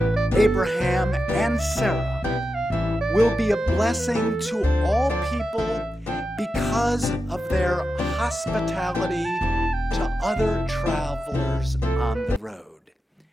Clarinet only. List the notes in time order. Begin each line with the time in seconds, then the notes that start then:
Already playing: B4
0.16 D5
0.35 A4
0.65 B4
0.82 C5
1.13 D5
1.59 E5
1.77 E5
2.24 G5
2.54 F5
2.71 E5
3.01 D5
3.50 C5
3.99 B4
4.16 A4
4.46 B4
4.63 C5
4.93 D5
5.10 D5
5.40 E5
5.58 E5
6.08 G5
6.38 E5
7.36 C5
7.99 D5
8.31 E5
8.78 G5
8.94 G5
9.25 A5
9.73 G5
10.22 F5
10.40 E5
10.68 D5
10.88 E5
11.84 A4
12.15 B4
12.32 C5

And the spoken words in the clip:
Abraham and Sarah will be a blessing to all people because of their hospitality to other travelers on the road.